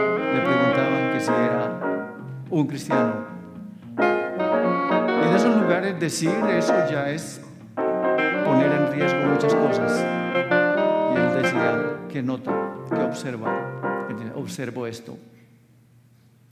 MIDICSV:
0, 0, Header, 1, 6, 480
1, 0, Start_track
1, 0, Tempo, 270758
1, 1496, Time_signature, 4, 2, 24, 8
1, 25823, End_track
2, 0, Start_track
2, 0, Title_t, "Grand piano"
2, 0, Program_c, 0, 0
2, 1033, Note_on_c, 0, 60, 59
2, 1041, Note_on_c, 0, 65, 53
2, 1046, Note_on_c, 0, 70, 50
2, 1060, Note_on_c, 0, 73, 58
2, 1276, Note_off_c, 0, 60, 0
2, 1280, Note_off_c, 0, 65, 0
2, 1283, Note_off_c, 0, 70, 0
2, 1290, Note_off_c, 0, 73, 0
2, 2256, Note_on_c, 0, 58, 81
2, 2262, Note_on_c, 0, 63, 75
2, 2264, Note_on_c, 0, 68, 70
2, 2285, Note_on_c, 0, 72, 90
2, 2896, Note_off_c, 0, 58, 0
2, 2899, Note_off_c, 0, 63, 0
2, 2900, Note_off_c, 0, 68, 0
2, 2911, Note_off_c, 0, 72, 0
2, 3211, Note_on_c, 0, 56, 62
2, 3218, Note_on_c, 0, 61, 55
2, 3235, Note_on_c, 0, 66, 56
2, 3250, Note_on_c, 0, 70, 68
2, 3394, Note_off_c, 0, 56, 0
2, 3397, Note_off_c, 0, 61, 0
2, 3406, Note_off_c, 0, 66, 0
2, 3413, Note_off_c, 0, 70, 0
2, 5147, Note_on_c, 0, 58, 79
2, 5155, Note_on_c, 0, 63, 74
2, 5168, Note_on_c, 0, 68, 74
2, 5183, Note_on_c, 0, 72, 81
2, 5322, Note_off_c, 0, 58, 0
2, 5326, Note_off_c, 0, 63, 0
2, 5332, Note_off_c, 0, 68, 0
2, 5340, Note_off_c, 0, 72, 0
2, 7047, Note_on_c, 0, 60, 62
2, 7057, Note_on_c, 0, 65, 57
2, 7064, Note_on_c, 0, 70, 55
2, 7083, Note_on_c, 0, 75, 69
2, 7692, Note_off_c, 0, 60, 0
2, 7696, Note_off_c, 0, 65, 0
2, 7700, Note_off_c, 0, 70, 0
2, 7709, Note_off_c, 0, 75, 0
2, 8010, Note_on_c, 0, 58, 74
2, 8013, Note_on_c, 0, 63, 59
2, 8024, Note_on_c, 0, 68, 66
2, 8038, Note_on_c, 0, 73, 82
2, 8193, Note_off_c, 0, 58, 0
2, 8194, Note_off_c, 0, 63, 0
2, 8200, Note_off_c, 0, 68, 0
2, 8207, Note_off_c, 0, 73, 0
2, 8675, Note_on_c, 0, 58, 70
2, 8683, Note_on_c, 0, 63, 66
2, 8700, Note_on_c, 0, 68, 65
2, 8707, Note_on_c, 0, 73, 80
2, 8937, Note_off_c, 0, 58, 0
2, 8941, Note_off_c, 0, 63, 0
2, 8949, Note_off_c, 0, 68, 0
2, 8953, Note_off_c, 0, 73, 0
2, 9150, Note_on_c, 0, 59, 69
2, 9153, Note_on_c, 0, 64, 62
2, 9171, Note_on_c, 0, 69, 66
2, 9178, Note_on_c, 0, 74, 75
2, 9414, Note_off_c, 0, 59, 0
2, 9416, Note_off_c, 0, 64, 0
2, 9425, Note_off_c, 0, 69, 0
2, 9428, Note_off_c, 0, 74, 0
2, 9436, Note_on_c, 0, 58, 73
2, 9447, Note_on_c, 0, 63, 64
2, 9456, Note_on_c, 0, 68, 64
2, 9466, Note_on_c, 0, 73, 78
2, 9870, Note_off_c, 0, 58, 0
2, 9875, Note_off_c, 0, 63, 0
2, 9879, Note_off_c, 0, 68, 0
2, 9884, Note_off_c, 0, 73, 0
2, 9914, Note_on_c, 0, 56, 68
2, 9924, Note_on_c, 0, 61, 60
2, 9943, Note_on_c, 0, 66, 58
2, 9953, Note_on_c, 0, 72, 79
2, 10104, Note_off_c, 0, 56, 0
2, 10110, Note_off_c, 0, 61, 0
2, 10119, Note_off_c, 0, 66, 0
2, 10124, Note_off_c, 0, 72, 0
2, 11086, Note_on_c, 0, 62, 52
2, 11087, Note_on_c, 0, 57, 54
2, 11098, Note_on_c, 0, 67, 52
2, 11117, Note_on_c, 0, 72, 65
2, 11342, Note_off_c, 0, 62, 0
2, 11343, Note_off_c, 0, 57, 0
2, 11348, Note_off_c, 0, 67, 0
2, 11357, Note_off_c, 0, 72, 0
2, 11360, Note_on_c, 0, 58, 62
2, 11372, Note_on_c, 0, 63, 55
2, 11383, Note_on_c, 0, 68, 56
2, 11391, Note_on_c, 0, 73, 61
2, 11791, Note_off_c, 0, 58, 0
2, 11797, Note_off_c, 0, 63, 0
2, 11802, Note_off_c, 0, 68, 0
2, 11806, Note_off_c, 0, 73, 0
2, 11836, Note_on_c, 0, 60, 84
2, 11841, Note_on_c, 0, 65, 79
2, 11847, Note_on_c, 0, 70, 74
2, 11870, Note_on_c, 0, 75, 88
2, 12025, Note_off_c, 0, 60, 0
2, 12028, Note_off_c, 0, 65, 0
2, 12031, Note_off_c, 0, 70, 0
2, 12042, Note_off_c, 0, 75, 0
2, 13777, Note_on_c, 0, 60, 69
2, 13784, Note_on_c, 0, 63, 65
2, 13801, Note_on_c, 0, 69, 71
2, 13802, Note_on_c, 0, 66, 66
2, 14200, Note_off_c, 0, 60, 0
2, 14222, Note_off_c, 0, 63, 0
2, 14225, Note_off_c, 0, 66, 0
2, 14227, Note_on_c, 0, 60, 76
2, 14239, Note_off_c, 0, 69, 0
2, 14249, Note_on_c, 0, 63, 68
2, 14252, Note_on_c, 0, 66, 63
2, 14265, Note_on_c, 0, 72, 84
2, 14420, Note_off_c, 0, 60, 0
2, 14431, Note_off_c, 0, 63, 0
2, 14432, Note_off_c, 0, 66, 0
2, 14439, Note_off_c, 0, 72, 0
2, 16355, Note_on_c, 0, 55, 63
2, 16367, Note_on_c, 0, 60, 55
2, 16385, Note_on_c, 0, 65, 57
2, 16389, Note_on_c, 0, 69, 65
2, 16615, Note_off_c, 0, 55, 0
2, 16622, Note_off_c, 0, 60, 0
2, 16631, Note_off_c, 0, 65, 0
2, 16633, Note_off_c, 0, 69, 0
2, 16840, Note_on_c, 0, 53, 73
2, 16856, Note_on_c, 0, 58, 69
2, 16865, Note_on_c, 0, 63, 66
2, 16874, Note_on_c, 0, 67, 77
2, 18166, Note_off_c, 0, 53, 0
2, 18175, Note_off_c, 0, 58, 0
2, 18179, Note_off_c, 0, 63, 0
2, 18183, Note_off_c, 0, 67, 0
2, 20470, Note_on_c, 0, 53, 73
2, 20481, Note_on_c, 0, 58, 62
2, 20491, Note_on_c, 0, 63, 67
2, 20493, Note_on_c, 0, 67, 77
2, 20662, Note_off_c, 0, 53, 0
2, 20667, Note_off_c, 0, 58, 0
2, 20672, Note_off_c, 0, 63, 0
2, 20674, Note_off_c, 0, 67, 0
2, 22105, Note_on_c, 0, 55, 62
2, 22120, Note_on_c, 0, 60, 56
2, 22130, Note_on_c, 0, 65, 54
2, 22138, Note_on_c, 0, 69, 71
2, 22371, Note_off_c, 0, 55, 0
2, 22378, Note_off_c, 0, 60, 0
2, 22384, Note_off_c, 0, 65, 0
2, 22387, Note_off_c, 0, 69, 0
2, 22888, Note_on_c, 0, 53, 66
2, 22897, Note_on_c, 0, 58, 58
2, 22906, Note_on_c, 0, 63, 63
2, 22921, Note_on_c, 0, 69, 74
2, 23071, Note_off_c, 0, 53, 0
2, 23075, Note_off_c, 0, 58, 0
2, 23080, Note_off_c, 0, 63, 0
2, 23087, Note_off_c, 0, 69, 0
2, 23842, Note_on_c, 0, 55, 61
2, 23852, Note_on_c, 0, 60, 64
2, 23859, Note_on_c, 0, 65, 61
2, 23873, Note_on_c, 0, 70, 71
2, 24028, Note_off_c, 0, 55, 0
2, 24033, Note_off_c, 0, 60, 0
2, 24036, Note_off_c, 0, 65, 0
2, 24043, Note_off_c, 0, 70, 0
2, 24512, Note_on_c, 0, 55, 63
2, 24521, Note_on_c, 0, 60, 53
2, 24534, Note_on_c, 0, 65, 53
2, 24545, Note_on_c, 0, 70, 67
2, 24774, Note_off_c, 0, 55, 0
2, 24779, Note_off_c, 0, 60, 0
2, 24786, Note_off_c, 0, 65, 0
2, 24791, Note_off_c, 0, 70, 0
2, 25823, End_track
3, 0, Start_track
3, 0, Title_t, "Tenor saxophone"
3, 0, Program_c, 1, 66
3, 0, Note_on_c, 1, 56, 85
3, 321, Note_on_c, 1, 60, 93
3, 348, Note_off_c, 1, 56, 0
3, 791, Note_on_c, 1, 61, 107
3, 818, Note_off_c, 1, 60, 0
3, 1283, Note_on_c, 1, 60, 96
3, 1310, Note_off_c, 1, 61, 0
3, 2250, Note_off_c, 1, 60, 0
3, 7116, Note_on_c, 1, 65, 85
3, 7535, Note_off_c, 1, 65, 0
3, 7787, Note_on_c, 1, 63, 85
3, 8229, Note_on_c, 1, 61, 92
3, 8256, Note_off_c, 1, 63, 0
3, 8694, Note_off_c, 1, 61, 0
3, 8705, Note_on_c, 1, 63, 86
3, 8828, Note_off_c, 1, 63, 0
3, 9005, Note_on_c, 1, 66, 93
3, 9884, Note_off_c, 1, 66, 0
3, 14496, Note_on_c, 1, 60, 92
3, 14788, Note_on_c, 1, 62, 91
3, 14814, Note_off_c, 1, 60, 0
3, 14981, Note_on_c, 1, 63, 100
3, 15007, Note_off_c, 1, 62, 0
3, 15274, Note_on_c, 1, 62, 97
3, 15301, Note_off_c, 1, 63, 0
3, 15723, Note_off_c, 1, 62, 0
3, 15959, Note_on_c, 1, 60, 91
3, 16426, Note_on_c, 1, 58, 84
3, 16453, Note_off_c, 1, 60, 0
3, 16679, Note_off_c, 1, 58, 0
3, 16710, Note_on_c, 1, 57, 93
3, 17130, Note_off_c, 1, 57, 0
3, 17173, Note_on_c, 1, 55, 81
3, 17385, Note_on_c, 1, 58, 85
3, 17412, Note_off_c, 1, 55, 0
3, 17662, Note_on_c, 1, 60, 86
3, 17689, Note_off_c, 1, 58, 0
3, 18318, Note_off_c, 1, 60, 0
3, 18342, Note_on_c, 1, 60, 86
3, 18457, Note_off_c, 1, 60, 0
3, 18630, Note_on_c, 1, 62, 99
3, 19050, Note_off_c, 1, 62, 0
3, 19090, Note_on_c, 1, 63, 93
3, 19705, Note_off_c, 1, 63, 0
3, 19776, Note_on_c, 1, 62, 95
3, 20203, Note_off_c, 1, 62, 0
3, 20271, Note_on_c, 1, 60, 86
3, 20384, Note_off_c, 1, 60, 0
3, 20542, Note_on_c, 1, 58, 80
3, 21152, Note_off_c, 1, 58, 0
3, 25823, End_track
4, 0, Start_track
4, 0, Title_t, "Trombone"
4, 0, Program_c, 2, 57
4, 0, Note_on_c, 2, 48, 68
4, 292, Note_on_c, 2, 51, 78
4, 319, Note_off_c, 2, 48, 0
4, 744, Note_on_c, 2, 53, 82
4, 771, Note_off_c, 2, 51, 0
4, 1217, Note_on_c, 2, 51, 75
4, 1244, Note_off_c, 2, 53, 0
4, 2217, Note_off_c, 2, 51, 0
4, 7067, Note_on_c, 2, 56, 77
4, 7508, Note_off_c, 2, 56, 0
4, 7726, Note_on_c, 2, 54, 78
4, 8210, Note_on_c, 2, 53, 75
4, 8237, Note_off_c, 2, 54, 0
4, 8658, Note_off_c, 2, 53, 0
4, 8669, Note_on_c, 2, 54, 77
4, 8801, Note_off_c, 2, 54, 0
4, 8975, Note_on_c, 2, 58, 84
4, 9867, Note_off_c, 2, 58, 0
4, 14468, Note_on_c, 2, 51, 85
4, 14747, Note_on_c, 2, 54, 78
4, 14773, Note_off_c, 2, 51, 0
4, 14937, Note_on_c, 2, 55, 86
4, 14963, Note_off_c, 2, 54, 0
4, 15211, Note_on_c, 2, 53, 83
4, 15238, Note_off_c, 2, 55, 0
4, 15692, Note_off_c, 2, 53, 0
4, 15916, Note_on_c, 2, 53, 82
4, 16381, Note_on_c, 2, 50, 72
4, 16407, Note_off_c, 2, 53, 0
4, 16656, Note_off_c, 2, 50, 0
4, 16668, Note_on_c, 2, 50, 78
4, 17107, Note_off_c, 2, 50, 0
4, 17150, Note_on_c, 2, 46, 65
4, 17339, Note_on_c, 2, 50, 74
4, 17365, Note_off_c, 2, 46, 0
4, 17629, Note_on_c, 2, 53, 77
4, 17656, Note_off_c, 2, 50, 0
4, 18290, Note_off_c, 2, 53, 0
4, 18301, Note_on_c, 2, 53, 72
4, 18425, Note_off_c, 2, 53, 0
4, 18585, Note_on_c, 2, 53, 87
4, 19026, Note_off_c, 2, 53, 0
4, 19042, Note_on_c, 2, 55, 79
4, 19680, Note_off_c, 2, 55, 0
4, 19746, Note_on_c, 2, 53, 76
4, 20186, Note_off_c, 2, 53, 0
4, 20228, Note_on_c, 2, 53, 74
4, 20351, Note_off_c, 2, 53, 0
4, 20506, Note_on_c, 2, 50, 68
4, 21133, Note_off_c, 2, 50, 0
4, 25823, End_track
5, 0, Start_track
5, 0, Title_t, "Upright bass"
5, 0, Program_c, 3, 32
5, 40, Note_on_c, 3, 41, 83
5, 514, Note_off_c, 3, 41, 0
5, 524, Note_on_c, 3, 37, 84
5, 990, Note_off_c, 3, 37, 0
5, 1000, Note_on_c, 3, 36, 78
5, 1459, Note_off_c, 3, 36, 0
5, 1469, Note_on_c, 3, 34, 90
5, 1948, Note_off_c, 3, 34, 0
5, 1956, Note_on_c, 3, 32, 82
5, 2426, Note_off_c, 3, 32, 0
5, 2436, Note_on_c, 3, 36, 94
5, 2905, Note_off_c, 3, 36, 0
5, 2916, Note_on_c, 3, 34, 85
5, 3181, Note_off_c, 3, 34, 0
5, 3394, Note_on_c, 3, 32, 83
5, 3867, Note_off_c, 3, 32, 0
5, 3877, Note_on_c, 3, 36, 87
5, 4352, Note_off_c, 3, 36, 0
5, 4362, Note_on_c, 3, 34, 88
5, 4834, Note_off_c, 3, 34, 0
5, 4845, Note_on_c, 3, 37, 89
5, 5316, Note_off_c, 3, 37, 0
5, 5325, Note_on_c, 3, 39, 83
5, 5796, Note_off_c, 3, 39, 0
5, 5817, Note_on_c, 3, 41, 83
5, 6282, Note_off_c, 3, 41, 0
5, 6295, Note_on_c, 3, 44, 87
5, 6761, Note_off_c, 3, 44, 0
5, 6776, Note_on_c, 3, 46, 86
5, 7232, Note_off_c, 3, 46, 0
5, 7242, Note_on_c, 3, 44, 85
5, 7708, Note_off_c, 3, 44, 0
5, 7719, Note_on_c, 3, 42, 82
5, 8184, Note_off_c, 3, 42, 0
5, 8195, Note_on_c, 3, 41, 93
5, 8670, Note_off_c, 3, 41, 0
5, 8679, Note_on_c, 3, 39, 88
5, 9134, Note_off_c, 3, 39, 0
5, 9144, Note_on_c, 3, 37, 85
5, 9625, Note_off_c, 3, 37, 0
5, 9632, Note_on_c, 3, 32, 89
5, 10098, Note_off_c, 3, 32, 0
5, 10109, Note_on_c, 3, 34, 87
5, 10579, Note_off_c, 3, 34, 0
5, 10590, Note_on_c, 3, 30, 83
5, 11059, Note_off_c, 3, 30, 0
5, 11070, Note_on_c, 3, 32, 89
5, 11547, Note_off_c, 3, 32, 0
5, 11554, Note_on_c, 3, 34, 85
5, 12020, Note_off_c, 3, 34, 0
5, 12031, Note_on_c, 3, 36, 94
5, 12502, Note_off_c, 3, 36, 0
5, 12513, Note_on_c, 3, 37, 92
5, 12979, Note_off_c, 3, 37, 0
5, 12990, Note_on_c, 3, 38, 86
5, 13160, Note_off_c, 3, 38, 0
5, 13160, Note_on_c, 3, 36, 58
5, 13316, Note_off_c, 3, 36, 0
5, 13327, Note_on_c, 3, 33, 64
5, 13469, Note_off_c, 3, 33, 0
5, 13479, Note_on_c, 3, 45, 86
5, 13951, Note_off_c, 3, 45, 0
5, 13961, Note_on_c, 3, 42, 88
5, 14427, Note_off_c, 3, 42, 0
5, 14438, Note_on_c, 3, 38, 84
5, 14902, Note_off_c, 3, 38, 0
5, 14913, Note_on_c, 3, 31, 81
5, 15384, Note_off_c, 3, 31, 0
5, 15395, Note_on_c, 3, 33, 84
5, 15869, Note_off_c, 3, 33, 0
5, 15880, Note_on_c, 3, 34, 83
5, 16343, Note_off_c, 3, 34, 0
5, 16354, Note_on_c, 3, 29, 76
5, 16828, Note_off_c, 3, 29, 0
5, 16836, Note_on_c, 3, 31, 83
5, 17104, Note_off_c, 3, 31, 0
5, 17317, Note_on_c, 3, 33, 82
5, 17790, Note_off_c, 3, 33, 0
5, 17805, Note_on_c, 3, 34, 84
5, 18268, Note_off_c, 3, 34, 0
5, 18278, Note_on_c, 3, 36, 78
5, 18751, Note_off_c, 3, 36, 0
5, 18759, Note_on_c, 3, 38, 81
5, 19232, Note_off_c, 3, 38, 0
5, 19240, Note_on_c, 3, 39, 84
5, 19704, Note_off_c, 3, 39, 0
5, 19715, Note_on_c, 3, 41, 91
5, 20190, Note_off_c, 3, 41, 0
5, 20197, Note_on_c, 3, 45, 86
5, 20659, Note_off_c, 3, 45, 0
5, 20670, Note_on_c, 3, 43, 81
5, 21131, Note_off_c, 3, 43, 0
5, 21142, Note_on_c, 3, 41, 86
5, 21417, Note_off_c, 3, 41, 0
5, 21630, Note_on_c, 3, 46, 80
5, 22107, Note_off_c, 3, 46, 0
5, 22119, Note_on_c, 3, 43, 83
5, 22592, Note_off_c, 3, 43, 0
5, 22600, Note_on_c, 3, 36, 85
5, 23072, Note_off_c, 3, 36, 0
5, 23088, Note_on_c, 3, 39, 77
5, 23546, Note_off_c, 3, 39, 0
5, 23557, Note_on_c, 3, 38, 85
5, 24030, Note_off_c, 3, 38, 0
5, 24040, Note_on_c, 3, 36, 85
5, 24502, Note_off_c, 3, 36, 0
5, 24513, Note_on_c, 3, 31, 83
5, 24988, Note_off_c, 3, 31, 0
5, 24998, Note_on_c, 3, 33, 84
5, 25471, Note_off_c, 3, 33, 0
5, 25486, Note_on_c, 3, 34, 91
5, 25823, Note_off_c, 3, 34, 0
5, 25823, End_track
6, 0, Start_track
6, 0, Title_t, "Muted upright bass strokes"
6, 3192, Note_on_c, 9, 29, 40
6, 3369, Note_off_c, 9, 29, 0
6, 17119, Note_on_c, 9, 29, 37
6, 17296, Note_off_c, 9, 29, 0
6, 21433, Note_on_c, 9, 29, 38
6, 21610, Note_off_c, 9, 29, 0
6, 25823, End_track
0, 0, End_of_file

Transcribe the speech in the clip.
le preguntaban que si era un cristiano. Y en esos lugares decir eso ya es poner en riesgo muchas cosas. Y él decía, ¿qué nota? ¿Qué observa? observo esto.